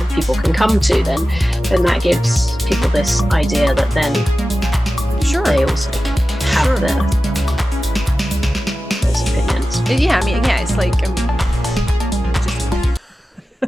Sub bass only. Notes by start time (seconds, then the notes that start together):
0.21 G#1
0.69 C#2
0.81 C#2
1.17 C#2
1.64 A#1
2.12 A#2
2.60 A#1
2.72 A#1
3.07 A#1
3.55 A#1
4.03 A#2
4.50 A#1
4.62 A#1
4.98 A#1
5.45 C#2
5.93 G#1
6.41 C#2
6.53 C#2
6.88 C#2
7.36 C#2
7.83 G#1
8.31 C#2
8.43 C#2
9.26 A#1
9.74 A#2
10.22 A#1
10.34 A#1
10.69 A#1
11.17 A#1
11.64 A#2
12.12 A#1
12.24 A#1
12.60 A#1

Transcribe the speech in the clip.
that, people can come to, then then that gives people this idea that then sure they also have sure. the those opinions. Yeah, I mean, yeah, it's like um, just